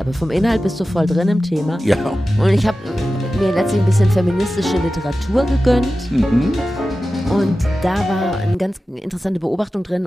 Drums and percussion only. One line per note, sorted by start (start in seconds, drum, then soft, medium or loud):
0.13 closed hi-hat medium
0.36 closed hi-hat soft
0.49 closed hi-hat soft
0.84 closed hi-hat soft
1.07 closed hi-hat medium
1.20 closed hi-hat soft
1.56 closed hi-hat medium
1.79 closed hi-hat soft
1.92 ride medium
2.13 kick soft
2.27 hi-hat pedal soft
2.27 ride medium
2.49 ride medium
2.62 ride soft
2.85 snare soft
2.98 hi-hat pedal medium
2.98 ride medium
3.20 ride soft
3.33 ride medium
3.69 hi-hat pedal medium
3.69 ride medium
3.91 ride medium
4.04 ride medium
4.40 hi-hat pedal medium
4.40 ride medium
4.76 ride medium
5.12 hi-hat pedal medium
5.12 ride medium
5.47 ride medium
5.83 hi-hat pedal medium
5.83 ride medium
6.05 ride soft
6.18 ride medium
6.41 snare soft
6.54 hi-hat pedal medium
6.54 ride medium
6.89 snare soft
7.02 snare medium
7.13 snare medium
7.25 snare medium
7.25 hi-hat pedal medium
7.37 snare medium
7.49 mid tom medium
7.61 kick medium
7.61 crash medium
7.96 hi-hat pedal medium
7.96 ride medium
8.33 ride medium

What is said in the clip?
Aber vom Inhalt bist du voll drin im Thema. Ja. Und ich habe mir letztlich ein bisschen feministische Literatur gegönnt. Mhm. Und da war eine ganz interessante Beobachtung drin.